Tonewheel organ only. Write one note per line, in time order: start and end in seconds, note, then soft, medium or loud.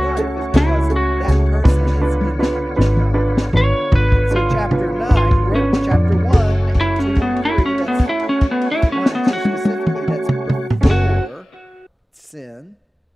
0.00 1.60 A3 medium
0.00 1.61 C#4 medium
0.00 1.60 F#4 medium
0.00 1.60 C#5 medium
1.63 6.29 D3 medium
1.63 6.29 B3 medium
1.63 6.29 F4 medium
1.63 6.29 C#5 medium
6.30 10.67 A3 medium
6.30 10.67 C#4 medium
6.30 10.68 F#4 medium
6.30 10.67 C#5 medium
10.81 11.19 A3 medium
10.81 11.19 C#4 medium
10.81 11.19 F#4 medium
10.81 11.19 C#5 medium